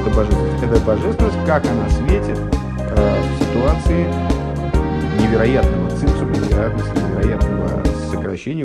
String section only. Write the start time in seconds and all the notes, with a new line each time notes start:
Already playing: G4 C5
0.31 C#4 G4 A#4
0.75 C#4 G4 A#4
1.20 D#4 G#4 C5
1.47 C4 D#4 G#4
2.98 C4 F4 G#4
3.42 C4 F4 G#4
3.86 G#3 C4 F4
4.57 F4
4.73 A#3 C#4 G4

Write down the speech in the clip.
это божественность? Это божественность, как она светит а, в ситуации невероятного цимцума, невероятного, невероятного сокращения,